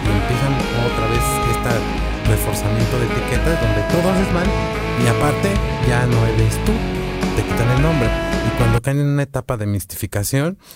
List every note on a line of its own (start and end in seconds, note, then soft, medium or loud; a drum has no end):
0.04 0.27 G#1 loud
0.04 0.58 G#2 medium
0.04 0.57 D#3 medium
0.04 2.23 G#3 medium
0.04 0.48 G#3 loud
0.04 0.20 G#3 loud
0.04 2.23 C4 medium
0.04 0.48 C4 loud
0.04 2.23 D#4 medium
0.04 0.46 D#4 loud
0.04 0.45 G#4 loud
0.04 2.23 C5 medium
0.04 kick loud
0.04 open hi-hat medium
0.19 0.32 A#3 loud
0.33 0.55 G#1 loud
0.33 0.60 G#3 soft
0.33 0.60 C4 medium
0.33 0.49 D#4 medium
0.33 0.60 D#4 medium
0.33 0.61 G#4 medium
0.33 open hi-hat medium
0.45 0.59 G#3 medium
0.45 0.60 C4 medium
0.45 0.60 D#4 medium
0.45 0.61 G#4 medium
0.45 0.60 G#4 medium
0.58 0.82 G#1 loud
0.58 1.67 G#2 medium
0.58 1.14 D#3 medium
0.58 0.87 G#3 medium
0.58 0.87 C4 loud
0.58 0.88 D#4 loud
0.58 0.89 G#4 loud
0.58 snare loud
0.58 open hi-hat medium
0.58 tambourine loud
0.63 0.94 A#4 loud
0.87 1.09 G#1 medium
0.87 1.00 G#3 medium
0.87 1.00 C4 medium
0.87 0.99 D#4 medium
0.87 1.00 G#4 medium
0.87 open hi-hat medium
0.92 1.14 G#3 soft
0.92 1.16 C4 medium
0.92 1.97 G#4 loud
1.01 1.30 G#3 medium
1.01 1.30 C4 medium
1.01 1.29 D#4 medium
1.01 1.28 G#4 medium
1.01 muted overdriven electric guitar stroke soft
1.14 1.37 C#2 loud
1.14 1.43 G#3 medium
1.14 1.44 C4 medium
1.14 1.44 D#4 medium
1.14 1.44 G#4 medium
1.14 kick loud
1.14 open hi-hat medium
1.27 1.40 G#3 medium
1.27 1.42 C4 medium
1.27 1.43 D#4 medium
1.27 1.44 G#4 medium
1.42 1.64 G#1 loud
1.42 1.55 G#3 medium
1.42 1.54 C4 medium
1.42 1.54 D#4 medium
1.42 1.54 G#4 medium
1.42 kick medium
1.42 open hi-hat medium
1.47 1.72 G#3 soft
1.47 1.73 C4 medium
1.55 muted overdriven electric guitar stroke medium
1.68 2.10 G#2 medium
1.68 2.11 D#3 medium
1.68 1.83 G#3 medium
1.68 1.83 C4 medium
1.68 1.81 D#4 loud
1.68 1.79 G#4 loud
1.68 snare loud
1.68 open hi-hat medium
1.68 tambourine loud
1.72 2.13 G#1 medium
1.72 1.99 G#2 medium
1.72 1.99 D#3 medium
1.72 1.99 G#3 loud
1.72 1.99 C4 medium
1.81 2.10 G#3 medium
1.81 2.10 C4 medium
1.81 2.09 D#4 medium
1.81 2.09 G#4 medium
1.97 2.09 G#3 medium
1.97 2.24 G#3 medium
1.97 2.09 C4 medium
1.97 2.24 C4 medium
1.97 2.09 D#4 medium
1.97 2.24 D#4 medium
1.97 2.25 G#4 medium
1.97 2.09 G#4 medium
1.97 kick medium
1.97 open hi-hat medium
2.10 2.24 G#3 medium
2.10 2.24 C4 medium
2.10 2.26 D#4 medium
2.10 2.26 G#4 medium
2.10 muted overdriven electric guitar stroke soft
2.10 snare soft
2.24 2.47 G#1 loud
2.24 2.79 G#2 loud
2.24 2.80 D#3 medium
2.24 2.67 G#3 loud
2.24 4.44 G#3 medium
2.24 2.67 C4 loud
2.24 4.44 C4 medium
2.24 2.65 D#4 loud
2.24 2.65 G#4 loud
2.24 4.44 C5 medium
2.24 4.44 D#5 medium
2.24 kick loud
2.24 open hi-hat medium
2.52 2.74 G#1 loud
2.52 2.80 G#3 medium
2.52 2.80 C4 medium
2.52 2.81 D#4 medium
2.52 2.80 G#4 medium
2.52 open hi-hat medium
2.66 2.80 G#3 medium
2.66 2.81 C4 medium
2.66 2.81 D#4 medium
2.66 2.81 G#4 medium
2.80 3.02 G#1 medium
2.80 3.35 G#2 medium
2.80 3.36 D#3 loud
2.80 3.07 G#3 loud
2.80 3.08 C4 medium
2.80 3.10 D#4 loud
2.80 3.10 G#4 medium
2.80 snare loud
2.80 open hi-hat medium
2.80 tambourine loud
3.07 3.29 G#1 medium
3.07 3.21 G#3 medium
3.07 3.21 G#3 loud
3.07 3.21 C4 medium
3.07 3.21 D#4 medium
3.07 3.20 G#4 medium
3.07 open hi-hat medium
3.20 3.48 G#3 medium
3.20 3.34 B3 medium
3.20 3.48 C4 medium
3.20 3.48 D#4 medium
3.20 3.47 G#4 medium
3.20 muted overdriven electric guitar stroke medium
3.34 3.56 G#1 medium
3.34 3.63 G#3 medium
3.34 3.64 C4 medium
3.34 3.64 D#4 medium
3.34 4.21 E4 loud
3.34 3.63 G#4 medium
3.34 kick loud
3.34 open hi-hat medium
3.48 3.61 G#3 medium
3.48 3.61 C4 medium
3.48 3.62 D#4 medium
3.48 3.64 G#4 medium
3.48 snare soft
3.62 3.84 G#1 medium
3.62 3.76 G#3 medium
3.62 3.76 C4 medium
3.62 3.76 D#4 medium
3.62 3.75 G#4 medium
3.62 kick medium
3.62 open hi-hat medium
3.66 3.91 G#3 soft
3.77 muted overdriven electric guitar stroke soft
3.77 snare soft
3.89 4.11 C2 medium
3.89 4.31 G#2 loud
3.89 4.31 D#3 medium
3.89 4.05 G#3 loud
3.89 4.04 C4 medium
3.89 4.03 D#4 loud
3.89 4.02 G#4 loud
3.89 snare loud
3.89 open hi-hat medium
3.89 tambourine loud
4.03 4.31 G#3 medium
4.03 4.31 C4 medium
4.03 4.30 D#4 medium
4.03 4.29 G#4 medium
4.17 4.39 G#1 medium
4.17 4.31 G#3 medium
4.17 4.47 B3 medium
4.17 4.31 C4 medium
4.17 4.31 D#4 medium
4.17 4.46 D#4 medium
4.17 4.30 G#4 medium
4.17 4.46 G#4 medium
4.17 kick medium
4.21 4.47 G#3 medium
4.21 4.47 C4 medium
4.30 4.44 G#3 medium
4.30 4.44 C4 medium
4.30 4.43 D#4 medium
4.30 4.43 G#4 medium
4.30 muted overdriven electric guitar stroke medium
4.30 floor tom medium
4.44 4.67 A1 medium
4.44 4.98 A2 loud
4.44 4.98 E3 medium
4.44 4.87 A3 loud
4.44 4.72 A3 loud
4.44 6.64 A3 medium
4.44 6.63 C#4 medium
4.44 4.87 C#4 loud
4.44 6.63 E4 medium
4.44 4.85 E4 loud
4.44 4.84 A4 medium
4.44 6.64 C#5 medium
4.44 kick loud
4.44 crash loud
4.73 4.94 A1 medium
4.73 5.81 A3 loud
4.73 5.02 A3 soft
4.73 5.02 C#4 medium
4.73 5.01 E4 soft
4.73 5.01 A4 soft
4.73 open hi-hat medium
4.86 4.99 A3 medium
4.86 5.01 C#4 medium
4.86 5.00 E4 medium
4.86 5.01 A4 medium
4.99 5.22 A1 medium
4.99 5.55 A2 medium
4.99 5.55 E3 loud
4.99 5.27 A3 medium
4.99 5.28 C#4 medium
4.99 5.28 E4 loud
4.99 5.30 A4 loud
4.99 snare loud
4.99 open hi-hat medium
4.99 tambourine loud
5.28 5.49 A1 medium
5.28 5.42 A3 medium
5.28 5.41 C#4 medium
5.28 5.41 E4 medium
5.28 5.40 A4 medium
5.28 open hi-hat medium
5.41 5.69 A3 medium
5.41 5.69 C#4 medium
5.41 5.68 E4 medium
5.41 5.68 A4 medium
5.41 muted overdriven electric guitar stroke medium
5.56 5.77 C#2 medium
5.56 5.84 A3 medium
5.56 5.84 C#4 medium
5.56 5.83 E4 medium
5.56 5.82 A4 medium
5.56 kick loud
5.56 open hi-hat medium
5.68 5.81 A3 medium
5.68 5.83 C#4 medium
5.68 5.83 E4 medium
5.68 5.84 A4 medium
5.68 snare soft
5.82 6.05 A1 medium
5.82 5.97 A3 medium
5.82 5.97 C#4 medium
5.82 5.97 E4 medium
5.82 5.97 A4 medium
5.82 kick medium
5.82 open hi-hat medium
5.87 6.12 A3 medium
5.98 muted overdriven electric guitar stroke soft
5.98 snare soft
6.09 6.67 A1 medium
6.09 6.51 A2 medium
6.09 6.52 E3 loud
6.09 6.27 A3 medium
6.09 6.26 C#4 medium
6.09 6.26 E4 loud
6.09 6.24 A4 loud
6.09 snare loud
6.09 open hi-hat medium
6.09 tambourine loud
6.13 6.39 A2 medium
6.26 6.54 A3 medium
6.26 6.53 C#4 medium
6.26 6.52 E4 medium
6.26 6.51 A4 medium
6.38 6.51 A3 medium
6.38 6.65 A3 medium
6.38 6.51 C#4 medium
6.38 6.66 C#4 medium
6.38 6.51 E4 medium
6.38 6.67 E4 medium
6.38 6.66 A4 medium
6.38 6.50 A4 medium
6.38 kick medium
6.38 open hi-hat medium
6.51 6.66 A3 medium
6.51 6.65 C#4 medium
6.51 6.65 E4 medium
6.51 6.64 A4 medium
6.51 muted overdriven electric guitar stroke medium
6.51 snare soft
6.65 6.88 F#1 loud
6.65 7.19 F#2 loud
6.65 7.20 C#3 medium
6.65 7.10 F#3 loud
6.65 7.09 A#3 loud
6.65 8.78 A#3 medium
6.65 7.08 C#4 medium
6.65 8.78 C#4 medium
6.65 8.78 F#4 medium
6.65 7.06 F#4 loud
6.65 6.93 A#4 loud
6.65 8.78 C#5 medium
6.65 kick loud
6.65 open hi-hat medium
6.94 7.15 F#1 loud
6.94 7.21 C#4 medium
6.94 7.22 F#4 medium
6.94 7.21 A#4 medium
6.94 open hi-hat medium
7.07 7.20 F#3 medium
7.07 7.22 A#3 medium
7.07 7.21 C#4 medium
7.07 7.23 F#4 medium
7.20 7.43 F#1 medium
7.20 7.75 F#2 medium
7.20 7.76 C#3 loud
7.20 7.48 F#3 loud
7.20 7.49 A#3 loud
7.20 7.50 C#4 loud
7.20 7.47 A#4 loud
7.20 snare loud
7.20 open hi-hat medium
7.20 tambourine loud
7.24 7.51 F#4 loud
7.49 7.70 F#1 medium
7.49 7.64 F#3 medium
7.49 7.66 G#3 loud
7.49 7.64 A#3 medium
7.49 7.63 C#4 medium
7.49 7.62 F#4 medium
7.49 7.76 A#4 medium
7.49 open hi-hat medium
7.61 7.90 F#3 medium
7.61 7.90 A#3 medium
7.61 7.89 C#4 medium
7.61 7.76 C#4 loud
7.61 7.88 F#4 medium
7.61 muted overdriven electric guitar stroke medium
7.76 7.98 F#1 medium
7.76 8.03 F#3 medium
7.76 8.04 C#4 medium
7.76 8.57 E4 loud
7.76 8.03 F#4 medium
7.76 8.03 A#4 medium
7.76 kick loud
7.76 open hi-hat medium
7.90 8.03 F#3 medium
7.90 8.04 A#3 medium
7.90 8.05 C#4 medium
7.90 8.06 F#4 medium
7.90 snare soft
8.04 8.26 F#1 medium
8.04 8.19 F#3 medium
8.04 8.19 A#3 medium
8.04 8.19 C#4 medium
8.04 8.18 F#4 medium
8.04 8.31 A#4 medium
8.04 kick medium
8.04 open hi-hat medium
8.19 muted overdriven electric guitar stroke medium
8.31 8.52 A#1 medium
8.31 8.72 F#2 medium
8.31 8.72 C#3 medium
8.31 8.46 F#3 medium
8.31 8.46 A#3 loud
8.31 8.44 C#4 loud
8.31 8.43 F#4 loud
8.31 8.59 A#4 medium
8.31 snare loud
8.31 open hi-hat medium
8.31 tambourine loud
8.44 8.74 F#3 medium
8.44 8.73 A#3 medium
8.44 8.72 C#4 medium
8.44 8.71 F#4 medium
8.58 8.78 G1 medium
8.58 8.72 F#3 medium
8.58 8.72 A#3 medium
8.58 8.72 C#4 medium
8.58 8.78 C#4 loud
8.58 8.72 F#4 medium
8.58 8.78 F#4 medium
8.58 8.78 A#4 medium
8.58 kick medium
8.58 open hi-hat medium
8.62 8.78 C#4 medium
8.72 8.78 A#3 medium
8.72 8.78 C#4 medium
8.72 8.78 F#4 medium
8.72 muted overdriven electric guitar stroke medium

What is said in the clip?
Y empiezan otra vez este reforzamiento de etiquetas donde todo haces mal y aparte ya no eres tú te quitan el nombre. Y cuando caen en una etapa de mistificación,